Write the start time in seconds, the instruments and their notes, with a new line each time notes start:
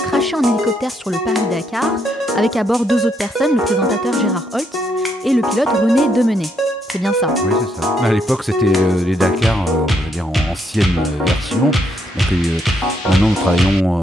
0.12 synth stab A#3 D#4 E4 F#4 G#4, digital synth lead F#4, shaker
0.20 shaker
0.35 shaker
0.43 synth stab A#3 D#4 E4 F#4 G#4, open hi-hat, shaker
0.58 digital synth lead G#4, shaker
0.67 digital synth lead G#4, shaker
0.82 shaker
0.89 open hi-hat, shaker
1.04 shaker
1.13 digital synth lead F#4, shaker
1.28 digital synth lead F#4, shaker
1.36 synth stab A#3 D#4 E4 F#4 G#4, finger snap, open hi-hat, shaker
1.51 shaker
1.59 shaker
1.74 shaker
1.82 synth stab A#3 D#4 E4 F#4 G#4, open hi-hat, shaker
1.97 shaker
2.05 digital synth lead C#5, shaker
2.20 digital synth lead C#5, shaker
2.28 synth stab B3 D#4 F#4 G#4 A#4, open hi-hat, shaker
2.43 shaker
2.51 shaker
2.66 shaker
2.74 open hi-hat, shaker
2.88 digital synth lead C#5, shaker
2.97 digital synth lead C#5, shaker
3.12 shaker
3.19 finger snap, open hi-hat, shaker
3.35 digital synth lead B4, shaker
3.43 digital synth lead B4, shaker
3.58 synth stab B3 D#4 F#4 G#4 A#4, shaker
3.67 digital synth lead B4, open hi-hat, shaker
3.82 synth stab B3 C#4 D#4 F#4 A#4, shaker
3.90 digital synth lead F#4, shaker
4.05 shaker
4.13 synth stab B3 C#4 D#4 F#4 A#4, open hi-hat, shaker
4.28 shaker
4.36 shaker
4.50 shaker
4.58 open hi-hat, shaker
4.74 digital synth lead F#4, shaker
4.82 shaker
4.97 shaker
5.05 finger snap, open hi-hat, shaker
5.20 shaker
5.28 shaker
5.43 synth stab B3 C#4 D#4 F#4 G#4, shaker
5.51 open hi-hat, shaker
5.66 synth stab B3 C#4 D#4 F#4 A#4, shaker
5.74 digital synth lead C#5, shaker
5.89 digital synth lead C#5, shaker
5.97 synth stab B3 C#4 D#4 F4 A#4, open hi-hat, shaker
6.13 shaker
6.21 shaker
6.35 shaker
6.44 open hi-hat, shaker
6.58 digital synth lead C#5, shaker
6.65 digital synth lead C#5, shaker
6.82 shaker
6.89 finger snap, open hi-hat, shaker
7.05 digital synth lead B4, shaker
7.13 digital synth lead B4, shaker
7.28 synth stab B3 C#4 D#4 F4 G#4, shaker
7.36 digital synth lead F#4, open hi-hat, shaker
7.51 synth stab A#3 D#4 E4 F#4 G#4, digital synth lead F#4, shaker
7.59 shaker
7.74 shaker
7.82 synth stab A#3 D#4 E4 F#4 G#4, open hi-hat, shaker
7.97 digital synth lead G#4, shaker
8.05 digital synth lead G#4, shaker
8.20 shaker
8.28 open hi-hat, shaker
8.43 shaker
8.51 digital synth lead F#4, shaker
8.66 digital synth lead F#4, shaker
8.74 synth stab A#3 D#4 E4 F#4 G#4, finger snap, open hi-hat, shaker
8.89 shaker
8.97 shaker
9.13 shaker
9.20 synth stab A#3 D#4 E4 F#4 G#4, open hi-hat, shaker
9.36 shaker
9.44 sub bass G#1, kick, clap, closed hi-hat, riser
9.67 synth stab B3 D#4 F#4 G#4 A#4, open hi-hat
9.82 sub bass B1
9.90 kick, clap, closed hi-hat
10.13 sub bass G#1, open hi-hat
10.36 sub bass G#1, kick, clap, closed hi-hat
10.59 sub bass F#1, open hi-hat
10.74 closed hi-hat
10.82 kick, clap, closed hi-hat
10.97 sub bass B1, synth stab B3 D#4 F#4 G#4 A#4
11.05 open hi-hat
11.20 synth stab B3 C#4 D#4 F#4 A#4
11.28 kick, clap, closed hi-hat
11.51 synth stab B3 C#4 D#4 F#4 A#4, open hi-hat
11.66 sub bass D#2
11.74 kick, clap, closed hi-hat
11.97 sub bass B1, open hi-hat
12.21 kick, clap, closed hi-hat
12.44 open hi-hat
12.59 sub bass B1, closed hi-hat
12.67 kick, clap, closed hi-hat
12.82 sub bass B1, synth stab B3 C#4 D#4 F#4 G#4
12.90 open hi-hat
13.05 synth stab B3 C#4 D#4 F#4 A#4
13.13 sub bass C#2, kick, clap, closed hi-hat
13.36 synth stab B3 C#4 D#4 F4 A#4, open hi-hat
13.51 sub bass F2
13.59 kick, clap, closed hi-hat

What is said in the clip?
crachez en hélicoptère sur le Paris-Dakar, avec à bord deux autres personnes, le présentateur Gérard Holtz et le pilote René Demenet. C'est bien ça? Oui, c'est ça. À l'époque, c'était le- les Dakar, euh, je dire, en ancienne euh, version. Euh, maintenant, nous travaillons